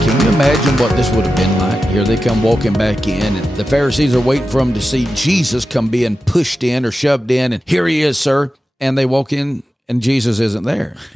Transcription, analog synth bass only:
0.21 G#1
0.44 G#1
0.67 G#1
0.90 F#1
1.02 F#1
1.25 F#1
1.36 F#1
1.59 F#2
1.82 F#1
2.05 F#1
2.29 F#1
2.52 F#1
2.75 F#1
2.86 F#1
3.09 F#1
3.21 F#1
3.44 F#2
3.67 F#1
3.90 F#1
4.13 F#1
4.36 G#1
4.71 G#1
4.94 G#1
5.06 G#1
5.29 G#2
5.52 G#1
5.75 G#1
5.98 G#1
6.21 G#1
6.44 G#1
6.56 G#1
6.79 G#1
6.91 G#1
7.13 G#2
7.36 G#1
7.59 G#1
7.83 G#1
8.06 G#1

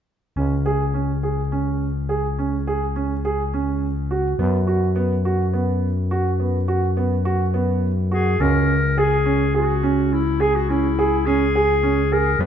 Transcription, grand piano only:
0.37 C#4
0.66 G#4
0.94 C#4
1.23 G#4
1.52 C#4
2.09 G#4
2.39 C#4
2.67 G#4
2.96 C#4
3.25 G#4
3.54 C#4
4.11 F#4
4.39 B3
4.67 F#4
4.96 B3
5.25 F#4
5.54 B3
6.11 F#4
6.40 B3
6.68 F#4
6.97 B3
7.25 F#4
7.54 B3
8.11 F#4
8.40 C#4
8.98 G#4
9.26 C#4
9.54 G#4
9.83 C#4
10.40 G#4
10.70 C#4
10.99 G#4
11.27 C#4
11.55 G#4
11.83 C#4
12.12 G#4
12.41 B3

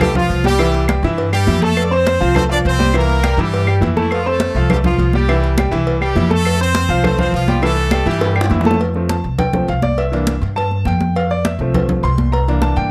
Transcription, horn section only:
0.01 G3 G4
0.17 F3 F4
0.46 G3 G4
1.32 G3 G4
1.62 A3 A4
1.84 D5
1.93 C4 C5
2.37 C4 C5
2.52 D4 D5
2.67 C4 C5
2.97 A#3 A#4
3.40 G3 G4
3.98 E3 E4
4.12 F3 F4
4.28 A3 A4
4.71 G3 G4
4.85 F3 F4
5.15 G3 G4
6.02 G3 G4
6.32 A3 A4
6.61 C4 C5
7.05 C4 C5
7.20 C4 C5
7.35 F3 F4
7.64 A3 A4
8.08 G3 G4

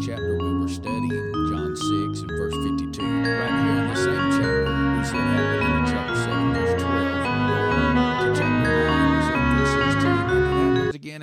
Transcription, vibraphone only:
0.17 G#4
0.40 C#4
0.87 B3
1.10 G#4
1.34 D#4
1.57 F#4
1.81 D#4
2.29 G#4
2.53 C#4
3.00 C#4
3.24 A#4
3.48 C#4
3.95 F#4
4.19 C#4
4.43 A#4
4.66 C#4
5.14 B3
5.38 G#4
5.61 B3
6.08 F4
6.32 C#4
6.55 A#4
6.78 C#4
7.25 B3
7.48 G#4
7.72 B3
8.19 F#4
8.42 B3
8.65 A#4
8.89 C#4
9.35 B3
9.58 G#4
9.81 C#4
10.29 F#4
10.52 C#4
10.76 G#4

